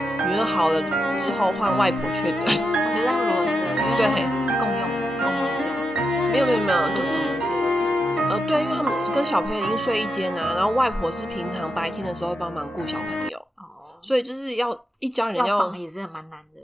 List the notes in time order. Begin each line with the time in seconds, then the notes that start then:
Already playing: C#2 C#4 D#4 A#4 A#5 A#6
0.03 C5
0.19 D#4 A#4 G5 G6
0.39 G3
0.58 D#4
0.76 G3
0.91 C#4 A#4 F5 F6
1.13 G4
1.29 A#3 D#4
1.49 G3
1.65 C2 C4 D#5 D#6
1.86 D#4
2.01 D#4 G#4
2.23 A#4
2.40 F4 G#4
2.59 G#3
2.74 D#4 G#5 G#6
2.93 G#3
3.10 F4 G#4
3.28 D#4
3.45 G#3 D#4
3.62 C3
3.77 C#2 A#5 A#6
3.82 C#4
3.97 C#4
4.15 C4 F4
4.32 G4
4.48 A#3 F4 G5 G6
4.68 A#3
4.86 C#4
5.02 A#3
5.19 C#4 F4 F5 F6
5.40 A#4
5.59 C#4 D#4
5.77 A#3
5.96 C#2 F4 A#5 A#6
6.16 D#4
6.34 D#4 G4
6.52 G#4
6.69 C#4 G4 G5 G6
6.88 A#3
7.06 D#4
7.24 A#3
7.40 F4 G4 A#4 A#5
7.61 D#4
7.81 A#3
8.00 C#3
8.17 C2 D#4 D#5 D#6
8.36 D#4
8.53 C4 G#4
8.71 A#4
8.87 F4 G#4 C5 C6
9.08 G#3
9.25 D#4
9.45 G#3
9.61 A#1 C#4 C#5 C#6
9.84 F4
10.04 A#4
10.23 C5
10.41 D#1 D#2 A#3 D#5 D#6
10.65 D#4
10.83 A#4
11.03 C5
11.24 A#4
11.43 G#3
11.63 D#4
11.81 G#3
12.02 D#2
12.22 D#4
12.41 A#4
12.60 C5
12.79 G#1 D#4
13.01 G#3
13.19 C4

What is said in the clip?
女儿好了之后换外婆确诊。我觉得这样轮着，因为对共用共用家是不是？没有没有没有就是那些的。呃，对，因为他们跟小朋友已经睡一间啊，然后外婆是平常白天的时候会帮忙顾小朋友，哦，所以就是要一家人要也是蛮难的。